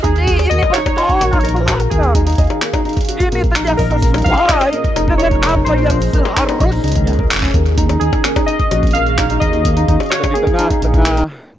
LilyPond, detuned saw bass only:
\new Staff \with { instrumentName = "Detuned saw bass" } { \clef bass \time 4/4 \key ees \minor \tempo 4 = 128 ees,4 ees,8 r4 bes,,4. | ees,4 ees,8 r4. bes,,4 | bes,,4 bes,,8 r4 f,,4. | bes,,4 bes,,8 r8 bes,,8 des,4 f,,8 |
ees,4 ees,8 r4 bes,,4. | ees,4 ees,8 r4. bes,,4 | }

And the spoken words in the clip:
sedih ini bertolak belakang. Ini tidak sesuai dengan apa yang seharusnya. Dan di tengah-tengah